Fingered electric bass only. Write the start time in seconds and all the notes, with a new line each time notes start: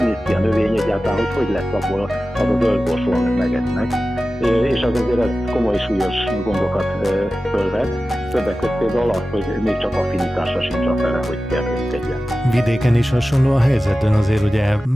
Already playing: C#2
0.26 F#1
0.65 F#1
1.05 F#1
1.57 F#1
2.35 B1
3.13 B1
3.65 F#1
4.43 B1
4.83 B1
5.22 B1
5.74 B1
6.52 F#1
7.31 F#1
7.84 C#2
8.62 F#1
9.01 F#1
9.41 F#1
9.92 F#1
10.71 B1
11.50 B1
12.03 F#1
12.81 C#2
13.21 C#2
13.60 C#2
14.11 C#2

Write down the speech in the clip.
néz ki a növény egyáltalán, hogy hogy lesz abból az a zöldborsó, amit megesznek és az azért ez komoly súlyos gondokat fölvet. Többek között például az, hogy még csak affinitása sincs a fele, hogy kertészkedjen. Vidéken is hasonló a helyzet, ön azért ugye